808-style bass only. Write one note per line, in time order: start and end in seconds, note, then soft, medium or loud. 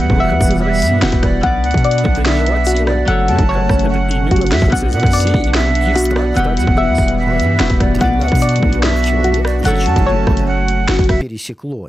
0.10 0.32 E1 loud
0.30 0.40 E2 loud
0.41 0.83 E1 loud
0.82 1.01 G2 loud
1.02 1.12 E1 loud
1.12 1.22 E1 loud
1.23 1.43 E1 loud
1.43 1.65 B1 loud
1.64 1.74 D2 loud
1.74 2.04 B2 loud
2.05 3.04 B1 loud
3.08 3.30 F#1 loud
3.28 3.38 F#2 loud
3.39 3.68 F#1 loud
3.69 4.29 F#1 loud
4.31 4.53 F#1 loud
4.52 4.61 F#2 loud
4.62 4.72 F#1 loud
4.72 4.94 B1 loud
4.93 5.03 B2 loud
5.03 5.33 F#2 loud
5.34 6.33 B1 loud
6.37 6.59 E1 loud
6.57 6.67 E2 loud
6.67 6.89 E1 loud
6.88 6.98 E2 loud
6.98 7.41 E1 loud
7.39 7.59 G2 loud
7.60 7.69 E1 loud
7.70 7.80 E1 loud
7.80 8.00 E1 loud
8.01 8.23 B1 loud
8.21 8.31 D2 loud
8.32 8.61 B2 loud
8.63 9.61 B1 loud
9.65 9.87 F#1 loud
9.86 9.96 F#2 loud
9.96 10.26 F#1 loud
10.27 10.86 F#1 loud
10.88 10.98 F#1 loud
10.99 11.09 F#1 loud
11.09 11.21 F#1 loud